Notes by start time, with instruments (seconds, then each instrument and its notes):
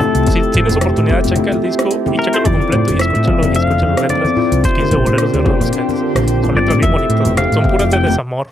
Already playing: analog synth pad A3 G4, harp E4 A4 C5 E5, tine electric piano G4 E5
0.00 tine electric piano A3 C4 E4 A4, harp G4, pedal steel guitar A4, low conga
0.15 fretless electric bass C2, harp F4, closed hi-hat, shaker
0.25 tine electric piano A3 C4 E5, harp E4, kick, closed hi-hat, high conga, shaker
0.30 tine electric piano G4
0.42 harp A4, shaker
0.54 fretless electric bass A2, harp C5, kick, closed hi-hat, low conga
0.69 fretless electric bass F1, harp E4, closed hi-hat, high conga, low conga, shaker
0.81 harp E4, cross-stick, closed hi-hat, shaker
0.97 fretless electric bass A2, harp E5, closed hi-hat, shaker
1.09 tine electric piano A3 C4 G4 E5, harp G4, kick, high conga
1.24 fretless electric bass F1, harp F4, closed hi-hat, low conga, shaker
1.36 harp E4, closed hi-hat, low conga, shaker
1.52 harp A4, high conga, shaker
1.64 tine electric piano A3 C4 A4 E5, harp C5
1.79 harp E4, cross-stick, closed hi-hat, shaker
1.91 harp E4, closed hi-hat, shaker
2.05 tine electric piano A3 C4 E4 G4, harp E5, high conga, low conga, shaker
2.18 harp G4, pedal steel guitar A#4
2.33 harp F4, pedal steel guitar C5, closed hi-hat, shaker
2.43 fretless electric bass F2, tine electric piano C4 E4 F4, analog synth pad C4, harp D4, pedal steel guitar D5, kick, closed hi-hat, high conga, shaker
2.48 tine electric piano A4
2.61 harp A4, shaker
2.72 fretless electric bass A2, harp C5, closed hi-hat, low conga
2.88 fretless electric bass F1, harp D4, closed hi-hat, high conga, shaker
2.99 harp D4, pedal steel guitar E5, cross-stick, closed hi-hat, shaker
3.15 fretless electric bass A2, harp D5, closed hi-hat, shaker
3.24 tine electric piano F3 C4 F5, harp F4, kick, high conga
3.29 tine electric piano A4
3.42 fretless electric bass F1, harp E4, closed hi-hat, low conga, shaker
3.55 harp D4, pedal steel guitar F5, closed hi-hat, shaker
3.70 harp A4, high conga, shaker
3.82 fretless electric bass F2, harp C5
3.97 harp D4, cross-stick, closed hi-hat, shaker
4.09 harp D4, pedal steel guitar D5, closed hi-hat, low conga, shaker
4.25 harp D5, high conga, shaker
4.35 tine electric piano C4 E4 F4 C5, harp F4, low conga
4.52 fretless electric bass C2, harp E4, closed hi-hat, shaker
4.61 analog synth pad D3 G4, tine electric piano C4 D4, harp D4, pedal steel guitar C5, kick, closed hi-hat, high conga, shaker
4.67 tine electric piano G4
4.79 harp A#4, low conga, shaker
4.91 fretless electric bass A#1, harp C5, kick, closed hi-hat, low conga
5.06 fretless electric bass A#2, harp D4, closed hi-hat, high conga, shaker
5.18 harp D4, cross-stick, closed hi-hat, shaker
5.34 fretless electric bass D2, harp D5, closed hi-hat, shaker
5.44 tine electric piano C4 D4 F4 G4, harp G4, kick, high conga, low conga
5.60 fretless electric bass A#2, harp F4, closed hi-hat, low conga, shaker
5.73 harp D4, closed hi-hat, shaker
5.88 harp A#4, high conga, shaker
5.99 tine electric piano C4 D4 F4 A#4, harp A#4
6.15 fretless electric bass A#1, harp C5, cross-stick, closed hi-hat, low conga, shaker
6.28 harp G4, closed hi-hat, shaker
6.42 tine electric piano C4 D4 F4 G4, harp G4, high conga, shaker
6.55 fretless electric bass G1, harp F4, pedal steel guitar D5
6.70 fretless electric bass A#2, harp C5, closed hi-hat, shaker
6.81 fretless electric bass F2, tine electric piano A3 C4 E4, analog synth pad A3 G4, harp E4, pedal steel guitar E5, kick, closed hi-hat, high conga, shaker
6.85 tine electric piano G4
6.98 harp A4, shaker
7.09 fretless electric bass A2, harp C5, closed hi-hat
7.25 fretless electric bass F1, harp E4, closed hi-hat, high conga, shaker
7.36 harp E4, pedal steel guitar F5, cross-stick, closed hi-hat, low conga, shaker
7.52 fretless electric bass A2, harp E5, closed hi-hat, shaker
7.62 tine electric piano A3 C4 E5, harp G4, kick, high conga
7.67 tine electric piano G4
7.79 fretless electric bass F1, harp F4, closed hi-hat, shaker
7.91 harp E4, pedal steel guitar G5, closed hi-hat, shaker
8.07 harp A4, high conga, low conga, shaker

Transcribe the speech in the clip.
Si tienes oportunidad, checa el disco y chécalo completo y escúchalo y escucha las letras. Los 15 boleros de oro de los cadetes. Son letras bien bonitas, bro. Son puras de desamor.